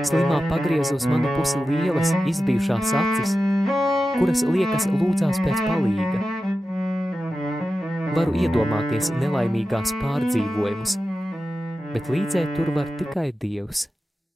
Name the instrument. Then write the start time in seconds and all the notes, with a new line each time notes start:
cello
Already playing: D3
0.10 C#3
0.33 E3
0.56 D3
0.79 C#3
1.01 B2
1.23 C#3
1.69 D3
1.90 E3
2.12 F#3
2.33 G3
2.78 A3
3.23 G3
3.68 C#4
4.13 B3
4.59 A3
4.82 G3
5.29 F#3
5.51 A3
5.74 G3
5.97 F#3
6.20 A3
6.42 G3
6.65 F#3
7.12 E3
7.34 D3
7.60 F#3
7.81 E3
8.06 D3
8.29 E2
8.53 D3
9.01 E3
9.23 F#3
9.46 G3
9.69 A3
10.15 B3
10.39 A3
10.87 G3
11.08 F#3
11.32 E3
11.82 D3
12.05 D3
13.05 C#3